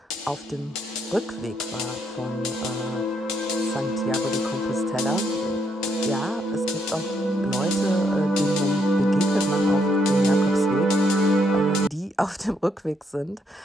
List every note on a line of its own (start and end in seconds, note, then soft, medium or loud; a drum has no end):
0.10 6.87 A3 medium
0.10 closed hi-hat soft
0.43 8.50 E4 medium
0.75 closed hi-hat medium
0.80 11.87 B4 medium
0.95 closed hi-hat soft
1.31 6.87 C5 medium
1.60 closed hi-hat medium
1.79 closed hi-hat medium
2.45 closed hi-hat medium
2.64 closed hi-hat soft
3.29 closed hi-hat medium
3.49 closed hi-hat medium
4.14 closed hi-hat medium
4.33 closed hi-hat soft
4.98 closed hi-hat medium
5.18 closed hi-hat medium
5.83 closed hi-hat medium
6.02 closed hi-hat soft
6.67 closed hi-hat medium
6.86 11.87 G3 medium
6.86 closed hi-hat soft
7.17 11.87 D4 medium
7.53 closed hi-hat soft
7.71 closed hi-hat medium
8.36 closed hi-hat medium
8.56 closed hi-hat medium
8.78 11.87 A4 medium
9.21 closed hi-hat medium
9.40 closed hi-hat medium
10.06 closed hi-hat medium
10.24 closed hi-hat soft
10.90 closed hi-hat medium
11.10 closed hi-hat medium
11.75 closed hi-hat medium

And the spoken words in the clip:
auf dem Rückweg war von äh, Santiago de Compostela. Ja, es gibt auch Leute, äh, denen man begegnet man auf dem Jakobsweg, äh, die auf dem Rückweg sind,